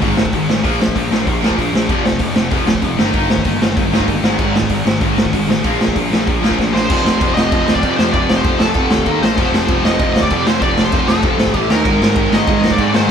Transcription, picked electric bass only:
0.02 G#1
0.18 G#1
0.33 G#1
0.48 A1
0.65 A#1
0.96 A#1
1.11 A#1
1.28 A#1
1.42 A#1
1.58 A#1
1.73 A#1
1.89 F1
2.20 F1
2.36 F1
2.52 F1
2.67 F1
2.83 F1
2.99 G1
3.14 G1
3.45 G1
3.61 G1
3.77 G1
3.92 G1
4.08 G1
4.22 G#1
4.39 G#1
4.70 G#1
4.84 G#1
5.01 G#1
5.16 G#1
5.33 G#1
5.47 A1
5.65 A#1
5.96 A#1
6.10 A#1
6.28 A#1
6.42 A#1
6.59 A#1
6.74 A#1
6.90 F1
7.05 F1
7.21 F1
7.36 F1
7.52 F1
7.68 D#2
7.83 F2
7.99 F2
8.14 F1
8.30 F1
8.44 F1
8.61 F1
8.75 F1
8.91 D#2
9.06 D#2
9.22 A#1
9.38 F1
9.53 F1
9.69 F1
9.84 F1
10.00 F1
10.16 D#2
10.31 F2
10.47 F2
10.61 F1
10.77 F1
10.93 F1
11.07 F1
11.23 F1
11.38 G#1
11.54 A1
11.69 D#2
11.85 G#1
12.00 G#1
12.16 G#1
12.30 G#1
12.48 G#1
12.62 F2
12.79 G#2
12.93 G#2

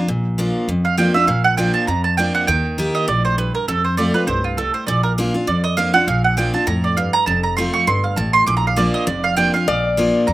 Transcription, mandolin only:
0.85 F5
0.98 G5
1.14 E5
1.27 F5
1.44 F#5
1.57 G5
1.74 A5
1.87 A#5
2.04 A5
2.17 G5
2.35 F#5
2.47 G5
2.95 D#5
3.08 D5
3.25 C5
3.38 B4
3.55 A#4
3.68 A4
3.84 C5
3.97 D5
4.14 B4
4.27 C5
4.44 F4
4.57 A4
4.74 C5
4.87 D5
5.03 A#4
5.47 D5
5.64 D#5
5.77 F5
5.94 F#5
6.08 F5
6.24 F#5
6.37 G5
6.54 A5
6.67 A#5
6.84 D5
6.97 F5
7.13 A#5
7.26 A5
7.43 A#5
7.57 C6
7.74 C#6
7.87 C6
8.04 F5
8.16 A5
8.33 C6
8.46 D6
8.57 A#5
8.67 F5
8.77 D5
8.94 D#5
9.07 D5
9.24 F5
9.37 G5
9.54 F5
10.27 A#5

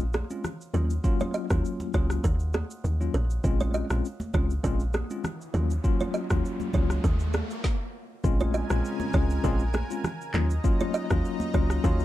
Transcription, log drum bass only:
Already playing: A#1
0.74 D#2
1.51 D#2
1.94 C#2
2.24 D#2
2.84 D#2
3.14 A#1
3.44 A#1
3.90 A#1
4.34 C#2
4.64 A#1
5.54 D#2
6.31 D#2
6.74 C#2
7.04 D#2
8.24 A#1
8.70 A#1
9.14 C#2
9.44 A#1
10.34 D#2
11.11 D#2
11.54 C#2
11.84 D#2

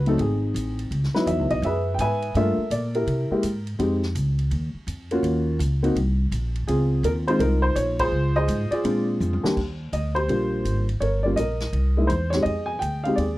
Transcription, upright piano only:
Already playing: F#4
0.07 F#3 A3 C4 D#4 A4
0.20 C4 D#4 G#4
1.15 F#3 B3 D#4 E4 B4
1.27 E5
1.51 D#5
1.65 G#4 B4 E5
1.94 G5
2.00 B4 E5 G#5
2.36 A3 A#3 D4 F4 A4 A#4 E5
2.71 D5
2.95 E4 G4 A#4
3.31 G#3 A#3 E4 G4
3.79 G#3 C4 D#4 G4
5.11 A#3 C#4 F4 F#4
5.83 A#3 C4 D#4 F#4
6.67 C4 F4 G#4
7.05 A#4
7.28 G#3 C4 D#4 F4 C5
7.40 D#4 F4 A#4
7.62 C5
7.76 C#5
8.00 F4 G#4 C5
8.36 G#4 C5 D#5
8.71 F4 G#4 D5
8.84 G#3 C4 D4 F4
9.43 D#2 G3 A#3 D4 G4
9.93 D#5
10.15 G4 C5
10.29 G3 A#3 D4 F4
11.00 A#4 C#5
11.23 G3 A#3 C#4 F4 D5
11.36 A#4 D#5
11.97 G#3 A#3 D#4 E4
12.07 C5
12.30 G#3 C4 D#4 C#5
12.35 G4
12.43 D#5
12.47 G#4
12.66 G#5
12.79 G5
13.04 G#3 C4 D#4 G4 F5
13.16 G#4 D5

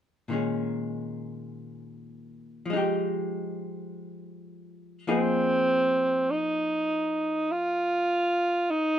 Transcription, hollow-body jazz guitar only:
0.28 A#2 D#3 G#3
0.33 C#4
2.66 F3
2.70 G#3 D#4
2.77 G4
5.07 F3 A#3 D#4 G#4

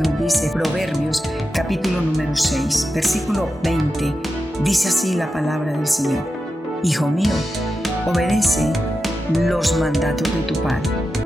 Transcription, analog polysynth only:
0.05 A3 B3 E4 A4
0.35 A3 B3 E4 A4
0.65 A3 B3 E4 A4
0.95 A3 B3 E4 A4
1.25 A3 B3 E4 A4
1.55 A3 B3 E4 A4
1.84 A3 B3 E4 A4
2.14 A3 B3 E4 A4
2.44 B3 D4 F#4 A4
2.75 B3 D4 F#4 A4
3.05 B3 D4 F#4 A4
3.35 B3 D4 F#4 A4
3.64 B3 D4 F#4 A4
3.94 B3 D4 F#4 A4
4.24 B3 D4 F#4 B4
4.54 B3 D4 F#4 A4
4.84 B3 D4 F#4 A4
5.14 B3 D4 F#4 A4
5.44 B3 D4 F#4 A4
5.75 B3 D4 F#4 A4
6.05 B3 D4 F#4 A4
6.35 B3 D4 F#4 B4
6.65 B3 D4 F#4 A4
6.95 B3 D4 F#4 A4
7.25 A3 B3 E4 A4 B4
7.55 A3 B3 E4 A4 B4
7.85 A3 B3 E4 A4 D5
8.15 A3 B3 E4 A4 B4
8.45 A3 B3 E4 A4 D5
8.75 A3 B3 E4 A4 B4
9.05 A3 B3 E4 A4 B4
9.35 A3 B3 E4 A4 B4
9.65 A3 B3 E4 A4 B4
9.95 A3 B3 E4 A4 B4
10.25 A3 B3 E4 A4 B4
10.55 A3 B3 E4 A4 B4
10.85 A3 B3 E4 A4 B4
11.14 A3 B3 E4 A4 B4

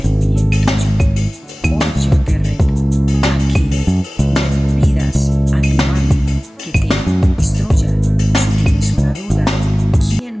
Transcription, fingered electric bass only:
0.04 G#1
1.64 D#2
1.96 C#2
2.28 G#1
2.60 C#2
3.87 F#2
4.19 C#2
5.15 C#2
6.75 G#1
7.06 F#2
7.38 G#1
7.70 G#1
8.98 C#2
9.30 G#1

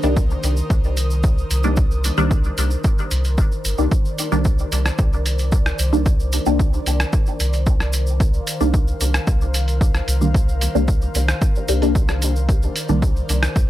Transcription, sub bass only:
0.03 C2
0.43 C2
0.70 C2
1.51 C2
2.18 C2
2.58 C2
3.11 C2
3.38 G1
3.65 G1
3.78 C2
4.32 C2
4.72 C2
4.99 C2
5.79 C2
6.46 C2
6.86 C2
7.40 C2
8.61 C2
9.01 C2
9.27 C2
10.08 C2
10.75 C2
11.15 C2
11.68 C2
12.89 C2
13.29 C2
13.56 C2

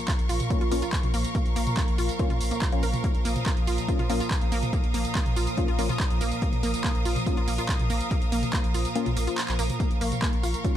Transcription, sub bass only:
0.19 A#1
0.29 A#1
0.61 A#1
0.72 A#1
1.03 A#1
1.14 A#1
1.46 A#1
1.56 A#1
1.88 A#1
1.98 A#1
2.30 A#1
2.41 A#1
2.72 A#1
2.83 A#1
3.15 A#1
3.25 A#1
3.57 A#1
3.67 A#1
3.99 A#1
4.10 A#1
4.41 A#1
4.52 A#1
4.84 A#1
4.94 A#1
5.26 A#1
5.36 A#1
5.68 A#1
5.79 A#1
6.10 A#1
6.21 A#1
6.53 A#1
6.63 A#1
6.95 A#1
7.05 A#1
7.37 A#1
7.48 A#1
7.79 A#1
7.90 A#1
8.22 A#1
8.32 A#1
8.64 A#1
8.74 A#1
9.06 A#1
9.17 A#1
9.48 A#1
9.59 A#1
9.91 A#1
10.01 A#1
10.33 A#1
10.43 A#1

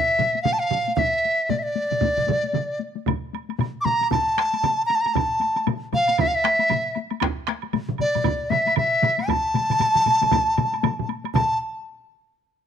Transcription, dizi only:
Already playing: E5
0.42 F5
0.53 A5
0.60 F5
0.95 E5 F5
1.50 D5
1.59 E5
1.63 D5
3.81 A#5 D6
4.11 A5
4.86 A#5
4.95 A5
5.01 A#5
5.13 A5
5.94 F5
6.21 E5
6.27 F5
6.35 E5
8.01 D5
8.50 E5
8.78 E5
9.29 A5
11.34 A5

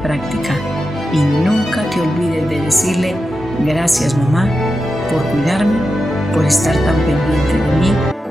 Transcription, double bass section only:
0.05 G1
1.11 F#1
2.19 G1
2.74 A1
3.31 B1
4.44 E1
4.99 E1
5.54 G1
6.08 G1
6.60 C2
7.14 C2
7.68 E1

